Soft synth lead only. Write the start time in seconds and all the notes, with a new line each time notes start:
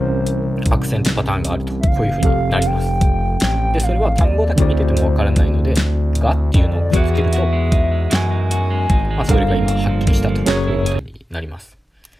Already playing: C5
1.80 E5
1.87 F5
2.66 G5
3.44 G5
3.83 F5
4.23 D5
4.62 C5
6.57 D5
6.96 E5
8.13 G#5
9.31 F5